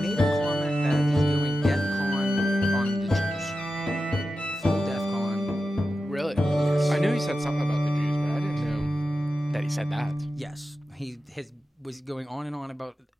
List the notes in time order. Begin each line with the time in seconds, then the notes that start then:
Already playing: G3 D4 B4 F#6
0.17 D3 D4 A4 A6, frame drum
0.42 F#6
0.68 E6
0.90 F#6, frame drum
1.13 D4 A4 F#6, frame drum
1.62 G3 D4 B4 G6, frame drum
2.12 F#6
2.37 G6, frame drum
2.61 G6, frame drum
2.85 F#6
3.08 E3 E4 B4 G6, frame drum
3.34 E6
3.60 D6
3.86 E6, frame drum
4.12 F#6, frame drum
4.37 E6
4.63 G3 D4 B4 D6, frame drum
5.48 frame drum
5.78 frame drum
6.37 D3 D6, frame drum
6.44 F#3
6.51 D4
6.58 A4
6.65 D5